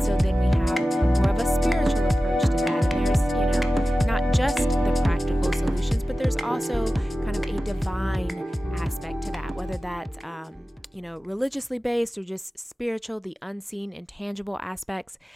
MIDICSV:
0, 0, Header, 1, 5, 480
1, 0, Start_track
1, 0, Key_signature, 1, "minor"
1, 0, Tempo, 476190
1, 1252, Time_signature, 4, 2, 24, 8
1, 13535, End_track
2, 0, Start_track
2, 0, Title_t, "Analog synth pad"
2, 0, Program_c, 0, 89
2, 0, Note_on_c, 0, 71, 79
2, 0, Note_on_c, 0, 74, 102
2, 0, Note_on_c, 0, 78, 96
2, 5092, Note_on_c, 0, 64, 88
2, 7007, Note_on_c, 0, 79, 88
2, 12769, Note_off_c, 0, 74, 0
2, 12769, Note_off_c, 0, 78, 0
2, 12770, Note_off_c, 0, 71, 0
2, 12772, Note_off_c, 0, 64, 0
2, 12772, Note_off_c, 0, 79, 0
2, 13535, End_track
3, 0, Start_track
3, 0, Title_t, "Felt piano"
3, 0, Program_c, 1, 0
3, 0, Control_c, 1, 64, 127
3, 0, Note_on_c, 1, 52, 78
3, 0, Note_on_c, 1, 59, 75
3, 0, Note_on_c, 1, 62, 89
3, 0, Note_on_c, 1, 64, 95
3, 514, Note_off_c, 1, 52, 0
3, 514, Note_on_c, 1, 52, 88
3, 533, Note_off_c, 1, 59, 0
3, 533, Note_on_c, 1, 59, 79
3, 553, Note_off_c, 1, 64, 0
3, 553, Note_on_c, 1, 64, 93
3, 740, Note_off_c, 1, 52, 0
3, 751, Note_off_c, 1, 59, 0
3, 755, Note_on_c, 1, 52, 91
3, 761, Note_off_c, 1, 64, 0
3, 776, Note_on_c, 1, 59, 88
3, 798, Note_off_c, 1, 62, 0
3, 798, Note_on_c, 1, 62, 107
3, 982, Note_off_c, 1, 52, 0
3, 992, Note_off_c, 1, 59, 0
3, 999, Note_on_c, 1, 52, 77
3, 1003, Note_off_c, 1, 62, 0
3, 1020, Note_on_c, 1, 59, 70
3, 1040, Note_on_c, 1, 62, 88
3, 1222, Note_off_c, 1, 52, 0
3, 1234, Note_off_c, 1, 59, 0
3, 1237, Note_on_c, 1, 52, 80
3, 1244, Note_off_c, 1, 62, 0
3, 1257, Note_on_c, 1, 59, 76
3, 1276, Note_on_c, 1, 62, 95
3, 1598, Note_off_c, 1, 52, 0
3, 1608, Note_off_c, 1, 59, 0
3, 1617, Note_off_c, 1, 62, 0
3, 1630, Note_on_c, 1, 52, 81
3, 1649, Note_on_c, 1, 59, 75
3, 1670, Note_on_c, 1, 62, 87
3, 1845, Note_off_c, 1, 52, 0
3, 1855, Note_off_c, 1, 59, 0
3, 1865, Note_off_c, 1, 62, 0
3, 2434, Note_on_c, 1, 52, 87
3, 2455, Note_on_c, 1, 59, 80
3, 2474, Note_on_c, 1, 64, 94
3, 2658, Note_off_c, 1, 52, 0
3, 2672, Note_off_c, 1, 59, 0
3, 2673, Note_on_c, 1, 52, 98
3, 2681, Note_off_c, 1, 64, 0
3, 2694, Note_on_c, 1, 59, 89
3, 2714, Note_on_c, 1, 62, 106
3, 2901, Note_off_c, 1, 52, 0
3, 2911, Note_off_c, 1, 59, 0
3, 2919, Note_on_c, 1, 52, 79
3, 2921, Note_off_c, 1, 62, 0
3, 2938, Note_on_c, 1, 59, 75
3, 2959, Note_on_c, 1, 62, 87
3, 3143, Note_off_c, 1, 52, 0
3, 3153, Note_off_c, 1, 59, 0
3, 3158, Note_on_c, 1, 52, 80
3, 3163, Note_off_c, 1, 62, 0
3, 3176, Note_on_c, 1, 59, 73
3, 3195, Note_on_c, 1, 62, 87
3, 3518, Note_off_c, 1, 52, 0
3, 3527, Note_off_c, 1, 59, 0
3, 3537, Note_off_c, 1, 62, 0
3, 3542, Note_on_c, 1, 52, 79
3, 3561, Note_on_c, 1, 59, 75
3, 3582, Note_on_c, 1, 62, 88
3, 3761, Note_off_c, 1, 52, 0
3, 3771, Note_off_c, 1, 59, 0
3, 3781, Note_off_c, 1, 62, 0
3, 4589, Note_on_c, 1, 52, 89
3, 4606, Note_on_c, 1, 59, 84
3, 4631, Note_on_c, 1, 62, 101
3, 5057, Note_off_c, 1, 52, 0
3, 5067, Note_off_c, 1, 59, 0
3, 5072, Note_on_c, 1, 52, 77
3, 5077, Note_off_c, 1, 62, 0
3, 5092, Note_on_c, 1, 62, 72
3, 5106, Control_c, 1, 64, 0
3, 5112, Note_on_c, 1, 67, 85
3, 5270, Control_c, 1, 64, 127
3, 5435, Note_off_c, 1, 52, 0
3, 5445, Note_off_c, 1, 62, 0
3, 5455, Note_off_c, 1, 67, 0
3, 5460, Note_on_c, 1, 52, 77
3, 5480, Note_on_c, 1, 62, 70
3, 5497, Note_on_c, 1, 67, 85
3, 5681, Note_off_c, 1, 52, 0
3, 5690, Note_off_c, 1, 62, 0
3, 5699, Note_off_c, 1, 67, 0
3, 6274, Note_on_c, 1, 52, 79
3, 6295, Note_on_c, 1, 62, 76
3, 6312, Note_on_c, 1, 69, 93
3, 6500, Note_off_c, 1, 52, 0
3, 6511, Note_off_c, 1, 62, 0
3, 6515, Note_on_c, 1, 52, 90
3, 6520, Note_off_c, 1, 69, 0
3, 6536, Note_on_c, 1, 62, 80
3, 6556, Note_on_c, 1, 67, 91
3, 6740, Note_off_c, 1, 52, 0
3, 6752, Note_off_c, 1, 62, 0
3, 6755, Note_on_c, 1, 52, 72
3, 6762, Note_off_c, 1, 67, 0
3, 6777, Note_on_c, 1, 62, 65
3, 6795, Note_on_c, 1, 66, 78
3, 6979, Note_off_c, 1, 52, 0
3, 6993, Note_off_c, 1, 62, 0
3, 6995, Note_on_c, 1, 52, 78
3, 7001, Note_off_c, 1, 66, 0
3, 7014, Note_on_c, 1, 62, 68
3, 7035, Note_on_c, 1, 67, 83
3, 7356, Note_off_c, 1, 52, 0
3, 7366, Note_off_c, 1, 62, 0
3, 7376, Note_off_c, 1, 67, 0
3, 7388, Note_on_c, 1, 52, 73
3, 7408, Note_on_c, 1, 62, 66
3, 7427, Note_on_c, 1, 67, 82
3, 7604, Note_off_c, 1, 52, 0
3, 7614, Note_off_c, 1, 62, 0
3, 7624, Note_off_c, 1, 67, 0
3, 8198, Note_on_c, 1, 52, 81
3, 8218, Note_on_c, 1, 62, 74
3, 8237, Note_on_c, 1, 69, 93
3, 8419, Note_off_c, 1, 52, 0
3, 8433, Note_off_c, 1, 62, 0
3, 8434, Note_on_c, 1, 52, 89
3, 8442, Note_off_c, 1, 69, 0
3, 8455, Note_on_c, 1, 62, 74
3, 8473, Note_on_c, 1, 67, 94
3, 8660, Note_off_c, 1, 52, 0
3, 8671, Note_off_c, 1, 62, 0
3, 8675, Note_on_c, 1, 52, 69
3, 8681, Note_off_c, 1, 67, 0
3, 8694, Note_on_c, 1, 62, 65
3, 8715, Note_on_c, 1, 66, 80
3, 8895, Note_off_c, 1, 52, 0
3, 8910, Note_on_c, 1, 52, 73
3, 8911, Note_off_c, 1, 62, 0
3, 8922, Note_off_c, 1, 66, 0
3, 8930, Note_on_c, 1, 62, 68
3, 8953, Note_on_c, 1, 67, 82
3, 9274, Note_off_c, 1, 52, 0
3, 9284, Note_off_c, 1, 62, 0
3, 9296, Note_off_c, 1, 67, 0
3, 9307, Note_on_c, 1, 52, 75
3, 9326, Note_on_c, 1, 62, 69
3, 9344, Note_on_c, 1, 67, 80
3, 9524, Note_off_c, 1, 52, 0
3, 9533, Note_off_c, 1, 62, 0
3, 9543, Note_off_c, 1, 67, 0
3, 10114, Note_on_c, 1, 52, 77
3, 10134, Note_on_c, 1, 62, 70
3, 10154, Note_on_c, 1, 69, 88
3, 10340, Note_off_c, 1, 52, 0
3, 10351, Note_off_c, 1, 62, 0
3, 10355, Note_on_c, 1, 52, 82
3, 10361, Note_off_c, 1, 69, 0
3, 10375, Note_on_c, 1, 62, 77
3, 10396, Note_on_c, 1, 67, 93
3, 10577, Note_off_c, 1, 52, 0
3, 10592, Note_off_c, 1, 62, 0
3, 10592, Note_on_c, 1, 52, 66
3, 10602, Note_off_c, 1, 67, 0
3, 10614, Note_on_c, 1, 62, 63
3, 10634, Note_on_c, 1, 66, 75
3, 10820, Note_off_c, 1, 52, 0
3, 10831, Note_off_c, 1, 62, 0
3, 10840, Note_on_c, 1, 52, 72
3, 10841, Note_off_c, 1, 66, 0
3, 10857, Note_on_c, 1, 62, 64
3, 10878, Note_on_c, 1, 67, 78
3, 11199, Note_off_c, 1, 52, 0
3, 11208, Note_off_c, 1, 62, 0
3, 11218, Note_off_c, 1, 67, 0
3, 11226, Note_on_c, 1, 52, 70
3, 11247, Note_on_c, 1, 62, 66
3, 11267, Note_on_c, 1, 67, 76
3, 11443, Note_off_c, 1, 52, 0
3, 11454, Note_off_c, 1, 62, 0
3, 11464, Note_off_c, 1, 67, 0
3, 12038, Note_on_c, 1, 52, 77
3, 12058, Note_on_c, 1, 62, 66
3, 12079, Note_on_c, 1, 69, 83
3, 12263, Note_off_c, 1, 52, 0
3, 12273, Note_off_c, 1, 62, 0
3, 12280, Note_on_c, 1, 52, 81
3, 12284, Note_off_c, 1, 69, 0
3, 12299, Note_on_c, 1, 62, 76
3, 12320, Note_on_c, 1, 67, 84
3, 12499, Note_off_c, 1, 52, 0
3, 12513, Note_off_c, 1, 62, 0
3, 12514, Note_on_c, 1, 52, 68
3, 12524, Note_off_c, 1, 67, 0
3, 12536, Note_on_c, 1, 62, 60
3, 12557, Note_on_c, 1, 66, 71
3, 12741, Note_off_c, 1, 52, 0
3, 12752, Note_off_c, 1, 62, 0
3, 12763, Note_off_c, 1, 66, 0
3, 12785, Control_c, 1, 64, 0
3, 13535, End_track
4, 0, Start_track
4, 0, Title_t, "Sub bass"
4, 0, Program_c, 2, 38
4, 0, Note_on_c, 2, 28, 103
4, 279, Note_off_c, 2, 28, 0
4, 294, Note_on_c, 2, 35, 96
4, 518, Note_off_c, 2, 35, 0
4, 532, Note_on_c, 2, 35, 91
4, 669, Note_off_c, 2, 35, 0
4, 1017, Note_on_c, 2, 35, 97
4, 1240, Note_off_c, 2, 35, 0
4, 1254, Note_on_c, 2, 28, 96
4, 2201, Note_off_c, 2, 28, 0
4, 2214, Note_on_c, 2, 28, 108
4, 2350, Note_off_c, 2, 28, 0
4, 2934, Note_on_c, 2, 28, 83
4, 3158, Note_off_c, 2, 28, 0
4, 3171, Note_on_c, 2, 28, 99
4, 4120, Note_off_c, 2, 28, 0
4, 4130, Note_on_c, 2, 28, 99
4, 4370, Note_on_c, 2, 33, 86
4, 4386, Note_off_c, 2, 28, 0
4, 4508, Note_off_c, 2, 33, 0
4, 4609, Note_on_c, 2, 28, 96
4, 4836, Note_off_c, 2, 28, 0
4, 4850, Note_on_c, 2, 28, 97
4, 5076, Note_off_c, 2, 28, 0
4, 5091, Note_on_c, 2, 28, 102
4, 6040, Note_off_c, 2, 28, 0
4, 6057, Note_on_c, 2, 28, 100
4, 6191, Note_off_c, 2, 28, 0
4, 6776, Note_on_c, 2, 28, 81
4, 6999, Note_off_c, 2, 28, 0
4, 7012, Note_on_c, 2, 28, 95
4, 7960, Note_off_c, 2, 28, 0
4, 7978, Note_on_c, 2, 35, 94
4, 8200, Note_off_c, 2, 35, 0
4, 8214, Note_on_c, 2, 35, 94
4, 8350, Note_off_c, 2, 35, 0
4, 8695, Note_on_c, 2, 35, 89
4, 8919, Note_off_c, 2, 35, 0
4, 8934, Note_on_c, 2, 28, 89
4, 9881, Note_off_c, 2, 28, 0
4, 9897, Note_on_c, 2, 28, 100
4, 10031, Note_off_c, 2, 28, 0
4, 10619, Note_on_c, 2, 28, 79
4, 10841, Note_off_c, 2, 28, 0
4, 10854, Note_on_c, 2, 28, 92
4, 11801, Note_off_c, 2, 28, 0
4, 11817, Note_on_c, 2, 35, 90
4, 12055, Note_on_c, 2, 26, 78
4, 12070, Note_off_c, 2, 35, 0
4, 12190, Note_off_c, 2, 26, 0
4, 13535, End_track
5, 0, Start_track
5, 0, Title_t, "Drums"
5, 50, Note_on_c, 9, 82, 30
5, 151, Note_off_c, 9, 82, 0
5, 196, Note_on_c, 9, 82, 56
5, 200, Note_on_c, 9, 36, 102
5, 297, Note_off_c, 9, 82, 0
5, 301, Note_off_c, 9, 36, 0
5, 532, Note_on_c, 9, 36, 104
5, 633, Note_off_c, 9, 36, 0
5, 678, Note_on_c, 9, 82, 54
5, 770, Note_on_c, 9, 26, 104
5, 779, Note_off_c, 9, 82, 0
5, 871, Note_off_c, 9, 26, 0
5, 918, Note_on_c, 9, 82, 43
5, 1019, Note_off_c, 9, 82, 0
5, 1160, Note_on_c, 9, 82, 57
5, 1250, Note_on_c, 9, 61, 40
5, 1253, Note_on_c, 9, 36, 112
5, 1261, Note_off_c, 9, 82, 0
5, 1351, Note_off_c, 9, 61, 0
5, 1354, Note_off_c, 9, 36, 0
5, 1399, Note_on_c, 9, 82, 32
5, 1499, Note_off_c, 9, 82, 0
5, 1637, Note_on_c, 9, 82, 59
5, 1732, Note_on_c, 9, 26, 108
5, 1738, Note_off_c, 9, 82, 0
5, 1833, Note_off_c, 9, 26, 0
5, 1878, Note_on_c, 9, 61, 58
5, 1970, Note_on_c, 9, 82, 32
5, 1978, Note_off_c, 9, 61, 0
5, 2071, Note_off_c, 9, 82, 0
5, 2119, Note_on_c, 9, 82, 59
5, 2120, Note_on_c, 9, 36, 107
5, 2220, Note_off_c, 9, 82, 0
5, 2221, Note_off_c, 9, 36, 0
5, 2451, Note_on_c, 9, 36, 101
5, 2452, Note_on_c, 9, 61, 39
5, 2552, Note_off_c, 9, 36, 0
5, 2552, Note_off_c, 9, 61, 0
5, 2600, Note_on_c, 9, 82, 56
5, 2693, Note_on_c, 9, 26, 101
5, 2701, Note_off_c, 9, 82, 0
5, 2793, Note_off_c, 9, 26, 0
5, 2839, Note_on_c, 9, 36, 59
5, 2844, Note_on_c, 9, 82, 43
5, 2933, Note_on_c, 9, 26, 60
5, 2940, Note_off_c, 9, 36, 0
5, 2945, Note_off_c, 9, 82, 0
5, 3034, Note_off_c, 9, 26, 0
5, 3082, Note_on_c, 9, 82, 57
5, 3170, Note_on_c, 9, 36, 124
5, 3183, Note_off_c, 9, 82, 0
5, 3270, Note_off_c, 9, 36, 0
5, 3319, Note_on_c, 9, 82, 35
5, 3420, Note_off_c, 9, 82, 0
5, 3560, Note_on_c, 9, 82, 59
5, 3649, Note_on_c, 9, 26, 100
5, 3661, Note_off_c, 9, 82, 0
5, 3749, Note_off_c, 9, 26, 0
5, 3797, Note_on_c, 9, 61, 58
5, 3888, Note_on_c, 9, 82, 33
5, 3898, Note_off_c, 9, 61, 0
5, 3989, Note_off_c, 9, 82, 0
5, 4038, Note_on_c, 9, 36, 102
5, 4038, Note_on_c, 9, 82, 57
5, 4139, Note_off_c, 9, 36, 0
5, 4139, Note_off_c, 9, 82, 0
5, 4370, Note_on_c, 9, 36, 105
5, 4471, Note_off_c, 9, 36, 0
5, 4521, Note_on_c, 9, 82, 58
5, 4607, Note_on_c, 9, 26, 107
5, 4621, Note_off_c, 9, 82, 0
5, 4708, Note_off_c, 9, 26, 0
5, 4758, Note_on_c, 9, 82, 46
5, 4859, Note_off_c, 9, 82, 0
5, 4998, Note_on_c, 9, 82, 57
5, 5091, Note_on_c, 9, 36, 112
5, 5091, Note_on_c, 9, 61, 40
5, 5099, Note_off_c, 9, 82, 0
5, 5192, Note_off_c, 9, 36, 0
5, 5192, Note_off_c, 9, 61, 0
5, 5240, Note_on_c, 9, 82, 34
5, 5341, Note_off_c, 9, 82, 0
5, 5479, Note_on_c, 9, 82, 55
5, 5570, Note_on_c, 9, 26, 98
5, 5579, Note_off_c, 9, 82, 0
5, 5671, Note_off_c, 9, 26, 0
5, 5720, Note_on_c, 9, 61, 55
5, 5814, Note_on_c, 9, 82, 30
5, 5821, Note_off_c, 9, 61, 0
5, 5914, Note_off_c, 9, 82, 0
5, 5960, Note_on_c, 9, 36, 101
5, 5961, Note_on_c, 9, 82, 55
5, 6060, Note_off_c, 9, 36, 0
5, 6062, Note_off_c, 9, 82, 0
5, 6292, Note_on_c, 9, 36, 100
5, 6393, Note_off_c, 9, 36, 0
5, 6439, Note_on_c, 9, 26, 100
5, 6439, Note_on_c, 9, 82, 55
5, 6540, Note_off_c, 9, 26, 0
5, 6540, Note_off_c, 9, 82, 0
5, 6680, Note_on_c, 9, 82, 46
5, 6781, Note_off_c, 9, 82, 0
5, 6921, Note_on_c, 9, 82, 57
5, 7011, Note_on_c, 9, 36, 120
5, 7012, Note_on_c, 9, 61, 38
5, 7022, Note_off_c, 9, 82, 0
5, 7112, Note_off_c, 9, 36, 0
5, 7113, Note_off_c, 9, 61, 0
5, 7161, Note_on_c, 9, 82, 33
5, 7261, Note_off_c, 9, 82, 0
5, 7400, Note_on_c, 9, 82, 55
5, 7491, Note_on_c, 9, 26, 102
5, 7501, Note_off_c, 9, 82, 0
5, 7592, Note_off_c, 9, 26, 0
5, 7641, Note_on_c, 9, 61, 51
5, 7733, Note_on_c, 9, 82, 31
5, 7741, Note_off_c, 9, 61, 0
5, 7834, Note_off_c, 9, 82, 0
5, 7880, Note_on_c, 9, 36, 101
5, 7883, Note_on_c, 9, 82, 54
5, 7981, Note_off_c, 9, 36, 0
5, 7984, Note_off_c, 9, 82, 0
5, 8212, Note_on_c, 9, 36, 102
5, 8313, Note_off_c, 9, 36, 0
5, 8363, Note_on_c, 9, 26, 104
5, 8363, Note_on_c, 9, 82, 53
5, 8464, Note_off_c, 9, 26, 0
5, 8464, Note_off_c, 9, 82, 0
5, 8601, Note_on_c, 9, 36, 64
5, 8604, Note_on_c, 9, 82, 43
5, 8702, Note_off_c, 9, 36, 0
5, 8705, Note_off_c, 9, 82, 0
5, 8843, Note_on_c, 9, 82, 54
5, 8932, Note_on_c, 9, 36, 118
5, 8937, Note_on_c, 9, 61, 34
5, 8944, Note_off_c, 9, 82, 0
5, 9033, Note_off_c, 9, 36, 0
5, 9037, Note_off_c, 9, 61, 0
5, 9085, Note_on_c, 9, 82, 30
5, 9185, Note_off_c, 9, 82, 0
5, 9326, Note_on_c, 9, 82, 54
5, 9417, Note_on_c, 9, 26, 99
5, 9427, Note_off_c, 9, 82, 0
5, 9518, Note_off_c, 9, 26, 0
5, 9568, Note_on_c, 9, 61, 48
5, 9659, Note_on_c, 9, 82, 31
5, 9669, Note_off_c, 9, 61, 0
5, 9760, Note_off_c, 9, 82, 0
5, 9801, Note_on_c, 9, 36, 95
5, 9807, Note_on_c, 9, 82, 51
5, 9902, Note_off_c, 9, 36, 0
5, 9907, Note_off_c, 9, 82, 0
5, 10133, Note_on_c, 9, 36, 100
5, 10234, Note_off_c, 9, 36, 0
5, 10287, Note_on_c, 9, 26, 98
5, 10287, Note_on_c, 9, 82, 50
5, 10387, Note_off_c, 9, 26, 0
5, 10387, Note_off_c, 9, 82, 0
5, 10527, Note_on_c, 9, 82, 42
5, 10628, Note_off_c, 9, 82, 0
5, 10768, Note_on_c, 9, 82, 53
5, 10854, Note_on_c, 9, 36, 114
5, 10859, Note_on_c, 9, 61, 32
5, 10869, Note_off_c, 9, 82, 0
5, 10955, Note_off_c, 9, 36, 0
5, 10960, Note_off_c, 9, 61, 0
5, 11008, Note_on_c, 9, 82, 29
5, 11109, Note_off_c, 9, 82, 0
5, 11247, Note_on_c, 9, 82, 53
5, 11337, Note_on_c, 9, 26, 98
5, 11348, Note_off_c, 9, 82, 0
5, 11438, Note_off_c, 9, 26, 0
5, 11485, Note_on_c, 9, 61, 47
5, 11576, Note_on_c, 9, 82, 28
5, 11586, Note_off_c, 9, 61, 0
5, 11677, Note_off_c, 9, 82, 0
5, 11723, Note_on_c, 9, 36, 94
5, 11725, Note_on_c, 9, 82, 50
5, 11823, Note_off_c, 9, 36, 0
5, 11826, Note_off_c, 9, 82, 0
5, 12054, Note_on_c, 9, 36, 93
5, 12155, Note_off_c, 9, 36, 0
5, 12206, Note_on_c, 9, 26, 98
5, 12206, Note_on_c, 9, 82, 49
5, 12307, Note_off_c, 9, 26, 0
5, 12307, Note_off_c, 9, 82, 0
5, 12442, Note_on_c, 9, 36, 58
5, 12444, Note_on_c, 9, 82, 38
5, 12543, Note_off_c, 9, 36, 0
5, 12545, Note_off_c, 9, 82, 0
5, 12685, Note_on_c, 9, 82, 47
5, 12786, Note_off_c, 9, 82, 0
5, 13535, End_track
0, 0, End_of_file